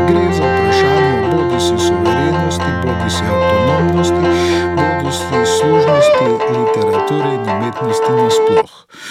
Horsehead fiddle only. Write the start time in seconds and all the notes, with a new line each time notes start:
Already playing: F4
0.28 G4
1.27 F4
3.28 C5
3.81 F4
5.31 A4
5.87 D5
6.14 C5
6.26 A4
6.41 A4
6.98 G4
7.78 A4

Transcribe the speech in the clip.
Gre za vprašanje o bodi si suverenosti, bodi si avtonomnosti, bodi si služnosti literature in umetnosti nasploh.